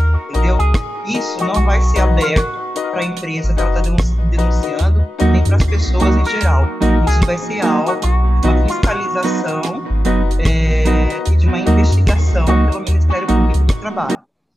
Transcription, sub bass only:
0.00 0.17 D#2 medium
0.35 0.57 A#1 medium
0.60 0.73 C#2 medium
1.57 1.93 B1 loud
1.97 2.19 B1 medium
3.44 3.57 G#1 loud
3.59 3.95 F#1 medium
3.99 4.60 A#1 medium
4.80 5.03 D#2 medium
5.21 5.43 D#2 medium
5.46 5.59 F#2 medium
5.60 5.83 D#2 medium
5.87 6.00 B1 medium
6.02 6.24 C#2 medium
6.43 6.65 D#2 loud
6.82 7.05 A#1 medium
7.08 7.21 C#2 medium
8.04 8.40 B1 loud
8.44 8.66 B1 medium
9.90 10.04 G#1 medium
10.05 10.42 F#1 medium
10.46 11.07 A#1 medium
11.27 11.50 D#2 loud
11.67 11.90 D#2 medium
11.92 12.06 F#2 medium
12.08 12.30 D#2 loud
12.32 12.46 B1 medium
12.47 12.70 C#2 medium
12.88 13.11 D#2 medium
13.29 13.52 A#1 medium
13.54 13.68 C#2 medium

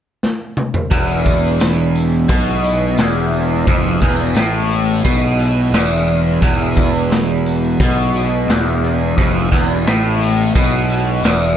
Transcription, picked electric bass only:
0.91 2.25 E1 medium
2.29 2.94 B1 medium
2.98 3.63 E1 medium
3.67 3.99 F1 loud
4.02 4.34 E1 loud
4.35 5.01 A1 medium
5.05 5.70 B1 medium
5.71 6.37 E1 loud
6.42 7.76 E1 loud
7.79 8.45 B1 medium
8.47 9.13 E1 medium
9.18 9.50 F1 loud
9.52 9.84 E1 loud
9.86 10.51 A1 loud
10.55 11.20 B1 loud
11.23 11.57 E1 loud

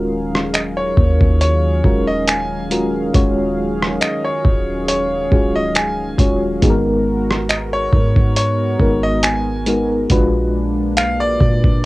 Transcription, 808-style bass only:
0.00 0.93 D#1 loud
0.97 1.20 D#2 loud
1.21 1.82 D#2 loud
1.84 3.11 D#1 loud
3.15 3.98 D#1 loud
4.45 5.28 D#1 loud
5.32 6.15 C#1 loud
6.19 6.60 D#1 loud
6.62 7.89 G#1 loud
7.93 8.76 G#2 loud
8.80 10.06 G#1 loud
10.10 10.99 A#1 loud
10.97 11.22 B1 loud
11.21 11.40 A#1 medium
11.41 11.85 A#2 loud

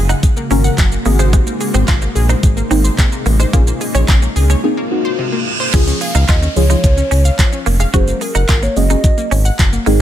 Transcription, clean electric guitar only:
0.09 0.18 D#4 medium
0.51 0.60 C#4 medium
0.78 muted clean electric guitar stroke soft
1.06 1.15 A#3 medium
1.19 1.28 G#3 medium
1.33 1.42 G#3 medium
1.61 muted clean electric guitar stroke soft
1.74 1.83 C4 medium
1.88 1.97 F4 medium
2.02 muted clean electric guitar stroke soft
2.29 2.38 D#4 medium
2.71 2.80 C4 medium
2.98 muted clean electric guitar stroke soft
3.26 3.35 A#3 medium
3.40 3.49 G#3 medium
3.53 3.62 A#3 medium
3.81 muted clean electric guitar stroke soft
3.95 4.04 C#4 medium
4.08 4.17 D#4 medium
4.22 muted clean electric guitar stroke soft
4.50 4.59 C#4 medium
5.74 5.83 C#4 medium
6.01 muted clean electric guitar stroke soft
6.15 6.24 D#4 medium
6.29 6.37 F4 medium
6.42 muted clean electric guitar stroke soft
6.70 6.79 D#4 medium
7.11 7.20 C#4 medium
7.39 muted clean electric guitar stroke soft
7.66 7.75 A#3 medium
7.80 7.89 G#3 medium
7.94 8.03 F#4 medium
8.21 muted clean electric guitar stroke soft
8.35 8.44 D#4 medium
8.49 8.58 F4 medium
8.63 muted clean electric guitar stroke soft
8.90 8.99 D#4 medium
9.31 9.40 C#4 medium
9.59 muted clean electric guitar stroke medium
9.86 9.95 A#3 medium

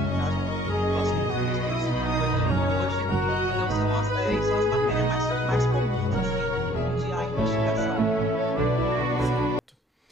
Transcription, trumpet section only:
0.09 0.48 C#4 medium
0.50 0.69 A#4 medium
0.69 1.29 G#4 medium
1.29 1.69 F#4 medium
1.69 1.78 E4 medium
1.89 2.47 D#4 medium
2.49 2.89 C#4 medium
2.89 3.09 A#4 medium
3.09 3.68 F#4 medium
3.69 4.08 D#4 medium
4.09 4.18 B4 medium
4.29 4.89 G#4 medium
4.90 5.30 D#4 medium
5.30 5.51 B4 medium
5.50 5.71 G#4 medium
5.71 6.12 F#4 medium
6.12 6.74 A#4 medium
6.74 7.37 G#4 medium
7.37 7.93 E5 soft
7.97 8.56 E5 medium
8.58 9.17 D5 soft
9.18 9.59 D5 medium

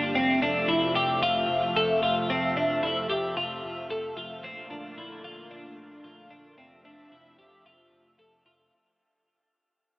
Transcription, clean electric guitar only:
0.00 0.15 D4 medium
0.15 0.42 C4 medium
0.42 0.69 D4 medium
0.69 0.95 E4 medium
0.96 1.22 G4 medium
1.23 1.76 F4 medium
1.77 2.02 A4 medium
2.03 2.30 F4 medium
2.30 2.56 C4 medium
2.57 2.83 D4 medium
2.83 3.09 E4 medium
3.10 3.36 G4 medium
3.37 3.90 F4 medium
3.90 4.16 A4 medium
4.17 4.44 F4 medium
4.44 4.70 C4 medium
4.70 4.97 D4 medium
4.98 5.24 E4 medium
5.24 5.51 F4 medium
5.51 6.05 D4 medium
6.04 6.31 F4 medium
6.31 6.57 D4 medium
6.58 6.85 C4 medium
6.85 7.12 D4 medium
7.12 7.38 E4 medium
7.39 7.65 G4 medium
7.66 8.19 F4 medium
8.19 8.45 A4 medium
8.46 8.73 F4 medium

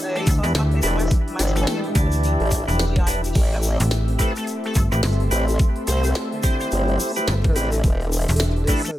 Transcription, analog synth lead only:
0.15 0.28 A4 medium
1.55 1.63 A4 medium
1.67 1.78 A4 medium
4.20 4.30 A4 medium
4.37 4.44 A4 medium
4.65 4.77 A4 medium
5.87 6.05 C5 medium
6.43 6.54 C5 medium
6.60 6.67 C5 medium
8.69 8.79 A4 medium
8.84 8.91 A4 medium

